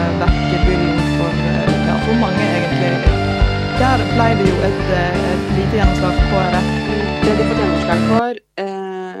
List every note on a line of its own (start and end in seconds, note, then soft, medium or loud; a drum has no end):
0.00 0.18 F2 medium
0.00 0.25 G2 medium
0.00 0.26 D3 medium
0.00 0.28 F3 medium
0.00 3.03 F3 medium
0.00 0.26 G3 loud
0.00 0.27 C4 medium
0.00 8.19 C4 medium
0.00 0.27 D4 loud
0.00 0.27 F4 medium
0.00 0.26 G4 medium
0.00 0.98 D5 medium
0.00 8.19 D5 medium
0.00 0.28 F5 medium
0.27 0.52 D2 loud
0.27 0.62 D3 loud
0.27 0.62 A3 medium
0.27 0.63 D4 loud
0.27 3.04 A4 medium
0.27 0.98 F5 medium
0.27 0.37 F5 loud
0.27 kick loud
0.27 crash loud
0.37 0.44 F5 medium
0.44 0.51 F5 medium
0.52 0.59 F5 medium
0.60 0.87 D2 medium
0.60 0.95 D3 loud
0.60 0.96 A3 medium
0.60 0.97 D4 loud
0.60 0.68 F5 medium
0.60 kick medium
0.68 0.76 F5 medium
0.76 0.84 F5 medium
0.85 0.91 F5 medium
0.91 0.99 F5 medium
0.97 1.22 D2 loud
0.97 1.31 D3 medium
0.97 1.31 A3 loud
0.97 1.33 D4 loud
0.97 1.67 D5 medium
0.97 1.06 A5 loud
0.97 open hi-hat medium
1.07 1.15 A5 medium
1.15 1.23 A5 medium
1.24 1.31 A5 medium
1.31 1.57 D2 medium
1.31 1.66 D3 medium
1.31 1.66 A3 medium
1.31 1.67 D4 medium
1.31 1.39 A5 medium
1.40 1.47 A5 medium
1.48 1.55 A5 medium
1.55 1.63 A5 medium
1.67 1.91 D2 loud
1.67 2.00 D3 loud
1.67 2.01 A3 loud
1.67 2.03 D4 loud
1.67 2.04 D5 loud
1.67 1.75 G5 loud
1.67 snare loud
1.67 open hi-hat medium
1.76 1.83 G5 medium
1.84 1.90 G5 medium
1.91 1.98 G5 medium
1.99 2.26 D2 loud
1.99 2.35 D3 medium
1.99 2.35 A3 loud
1.99 2.37 C5 medium
1.99 2.05 G5 medium
2.03 2.37 D4 loud
2.03 2.13 G5 medium
2.15 2.22 G5 medium
2.23 2.28 G5 medium
2.28 2.35 G5 medium
2.35 2.61 A2 loud
2.35 2.70 D3 medium
2.35 2.71 A3 loud
2.35 2.72 D4 loud
2.35 3.06 C5 medium
2.35 2.43 G5 medium
2.35 open hi-hat medium
2.44 2.50 G5 medium
2.51 2.58 G5 medium
2.59 2.65 G5 loud
2.65 2.72 G5 medium
2.71 2.96 C3 medium
2.71 3.04 D3 medium
2.71 3.04 A3 medium
2.71 5.84 D4 medium
2.71 3.44 F5 medium
2.71 2.81 G5 loud
2.81 2.89 G5 medium
2.89 2.95 G5 medium
2.96 3.03 G5 medium
3.04 3.31 G1 loud
3.04 3.39 G2 medium
3.04 3.40 D3 loud
3.04 8.19 F3 medium
3.04 3.40 G3 loud
3.04 5.81 G4 medium
3.04 3.74 D5 medium
3.04 3.11 G5 medium
3.04 kick loud
3.04 open hi-hat medium
3.08 3.15 F5 medium
3.15 3.23 F5 medium
3.25 3.31 F5 medium
3.31 3.38 F5 medium
3.39 3.65 G1 medium
3.39 3.74 G2 medium
3.39 3.75 D3 medium
3.39 3.75 G3 medium
3.39 3.75 B4 medium
3.39 3.47 F5 medium
3.39 kick medium
3.48 3.56 F5 medium
3.56 3.63 F5 medium
3.63 3.70 F5 medium
3.71 3.78 F5 medium
3.75 4.01 G1 loud
3.75 4.08 G2 loud
3.75 4.09 D3 loud
3.75 4.09 G3 loud
3.75 4.45 C5 medium
3.75 3.86 F5 medium
3.75 open hi-hat medium
3.87 3.95 F5 medium
3.95 4.02 F5 medium
4.03 4.10 F5 medium
4.09 4.35 G1 medium
4.09 4.43 G2 medium
4.09 4.44 D3 medium
4.09 4.44 G3 loud
4.09 4.18 F5 medium
4.18 4.25 F5 medium
4.26 4.33 F5 medium
4.33 4.41 F5 medium
4.44 4.69 G1 loud
4.44 4.78 G2 loud
4.44 4.79 D3 loud
4.44 4.79 G3 loud
4.44 4.79 C5 medium
4.44 snare loud
4.44 open hi-hat medium
4.79 5.04 G1 loud
4.79 5.13 G2 loud
4.79 5.14 D3 loud
4.79 5.14 G3 medium
4.79 6.52 D5 medium
5.14 5.39 D2 loud
5.14 5.47 G2 medium
5.14 5.48 D3 loud
5.14 5.48 G3 loud
5.14 5.83 F5 medium
5.14 open hi-hat medium
5.49 5.73 C#2 medium
5.49 5.81 G2 medium
5.49 5.82 D3 medium
5.49 5.82 G3 loud
5.82 6.08 D2 medium
5.82 6.16 D3 medium
5.82 6.17 A3 loud
5.82 6.18 D4 loud
5.82 8.19 A4 medium
5.82 5.90 F5 loud
5.82 6.52 F5 medium
5.82 kick loud
5.82 open hi-hat medium
5.90 5.98 F5 medium
5.99 6.07 F5 medium
6.08 6.14 F5 medium
6.14 6.52 D3 medium
6.14 6.21 F5 loud
6.19 6.43 D2 loud
6.19 6.52 A3 medium
6.19 6.54 D4 loud
6.19 6.30 F5 medium
6.19 kick medium
6.31 6.38 F5 medium
6.39 6.46 F5 medium
6.46 6.54 F5 medium
6.52 6.77 D2 loud
6.52 6.87 D3 loud
6.52 6.88 A3 loud
6.52 6.88 D4 loud
6.52 7.22 D5 medium
6.52 6.60 A5 loud
6.52 open hi-hat medium
6.60 6.68 A5 medium
6.69 6.76 A5 medium
6.77 6.85 A5 medium
6.86 7.12 D2 loud
6.86 7.21 D3 medium
6.86 7.22 A3 medium
6.86 7.23 D4 medium
6.86 6.92 A5 loud
6.92 7.00 A5 medium
7.01 7.08 A5 medium
7.09 7.17 A5 medium
7.17 7.25 A5 medium
7.22 7.47 D2 loud
7.22 7.56 D3 loud
7.22 7.57 A3 loud
7.22 7.58 D4 loud
7.22 7.60 D5 loud
7.22 7.30 E5 loud
7.22 snare loud
7.22 open hi-hat medium
7.31 7.37 E5 medium
7.38 7.45 E5 medium
7.45 7.52 E5 medium
7.53 7.81 D2 loud
7.53 7.60 E5 medium
7.57 7.90 D3 medium
7.57 7.91 A3 loud
7.57 7.93 D4 loud
7.57 7.92 C5 medium
7.61 7.67 E5 medium
7.68 7.75 E5 medium
7.75 7.82 E5 medium
7.75 snare soft
7.83 7.90 E5 medium
7.91 8.16 A2 loud
7.91 8.19 D3 loud
7.91 8.19 A3 loud
7.91 8.19 D4 loud
7.91 8.19 C5 medium
7.91 7.98 E5 medium
7.91 open hi-hat medium
7.98 8.05 E5 medium
8.06 8.13 E5 medium
8.14 8.19 E5 medium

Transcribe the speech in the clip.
verkebyllen for, eh, ja, for mange, egentlig. Der ble det jo et, eh, et, lite gjennomslag for KrF. Mm, det de har fått gjennomslag for,